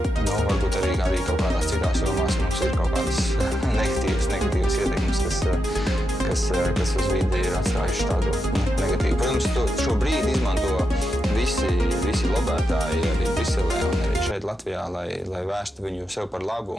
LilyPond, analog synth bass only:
\new Staff \with { instrumentName = "Analog synth bass" } { \clef bass \time 4/4 \key aes \major \tempo 4 = 134 r16 ees,16 r16 ees,16 r16 ees,16 r16 ees,16 r16 ees,16 r16 ees,16 r8 ees,16 ees,16 | r16 c,16 r16 c,16 r16 c,16 r16 c,16 r16 c,16 r16 c,16 r8 c,16 c,16 | r16 c,16 r16 c,16 r16 c,16 r16 c,16 r16 c,16 r16 g,,16 r8 c,16 g,,16 | r16 aes,,16 r16 aes,,16 r16 aes,,16 r16 aes,,16 r16 aes,,16 r16 aes,,16 r8 aes,,16 aes,,16 |
r16 aes,,16 r16 aes,,16 r16 aes,,16 r16 aes,,16 r16 aes,,16 r16 aes,,16 r8 aes,,16 aes,,16 | r16 des,16 r16 des,16 r16 des,16 r16 des,16 r16 des,16 r16 des,16 r8 des,16 des,16 | r16 des,16 r16 des,16 r16 des,16 r16 des,16 r16 des,16 r16 des,16 r8 bes,,16 des,16 | r16 ees,16 r16 ees,16 r16 ees,16 r16 ees,16 r16 ees,16 r16 ees,16 r8 ees,16 ees,16 | }